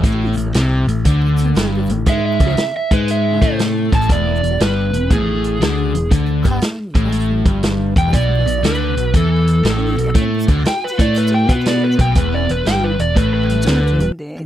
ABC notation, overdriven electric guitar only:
X:1
M:4/4
L:1/8
Q:"Swing" 1/4=119
K:A
V:1 name="Overdriven electric guitar" clef=bass
A,, A,, =C, A,, D,2 =G,, A,, | G, C, z G,2 A,2 A,, | E,, E,, =G,, E,, A,,2 D, E,, | D, =G,, z A,,2 G,,2 E,, |
B,, B,, D, B,, E,2 A,, B,, | A, D, z A,2 B,2 B,, | E,, E,, =G,, E,, A,,2 D, E,, |]